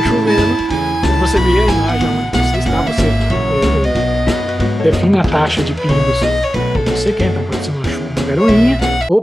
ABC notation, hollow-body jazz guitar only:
X:1
M:4/4
L:1/8
Q:"Swing" 1/4=185
K:E
V:1 name="Hollow-body jazz guitar"
[C,E,A,CG] z [C,E,A,CG] z [C,E,A,CG] z [C,E,A,CG] z | [B,,E,A,EF] z [B,,E,A,EF] z [B,,E,A,EF] z [B,,E,A,EF] z | [C,E,^A,CF] z [C,E,A,CF] z [C,E,A,CF] z [C,E,A,CF] z | [B,,F,B,DF] z [B,,F,B,DF] z [B,,F,B,DF] z [B,,F,B,DF] z |
[E,B,DG] z [E,B,DG] z [E,B,DG] z [E,B,DG] z | [B,,F,A,DF] z [B,,F,A,DF] z [B,,F,A,DF] z [B,,F,A,DF] z | [E,B,CG] z [E,B,CG] z [E,B,CG] z [E,B,CG] z |]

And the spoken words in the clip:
chovendo, você vê a imagem onde você está, você é, define a taxa de pingos que você quer. Então pode ser uma, uma garoinha ou